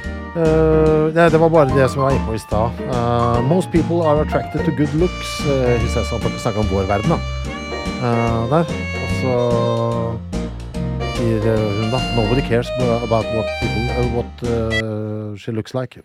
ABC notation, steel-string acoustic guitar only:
X:1
M:4/4
L:1/8
Q:"Swing" 1/4=146
K:Bb
V:1 name="Steel-string acoustic guitar"
[E,G,B,DG] z [E,G,B,DG] z [E,G,B,DG] z [E,G,B,DG] z | [F,CEA] z [F,CEA] z [F,CEA] z [F,CEA] z | [D,F,B,DA] z [D,F,B,DA] z [D,F,B,DA] z [D,F,B,DA] z | [D,F,B,DA] z [D,F,B,DA] z [D,F,B,DA] z [D,F,B,DA] z |
[E,G,B,DG] z [E,G,B,DG] z [E,G,B,DG] z [E,G,B,DG] z | [=E,G,C=EB] z [E,G,CEB] z [E,G,CEB] z [E,G,CEB] z | [F,B,EFB] z [F,B,EFB] z [F,B,EFB] z [F,B,EFB] z | [D,F,B,DA] z [D,F,B,DA] z [D,F,B,DA] z [D,F,B,DA] z |
[E,G,CGB] z [E,G,CGB] z [E,G,CGB] z [E,G,CGB] z |]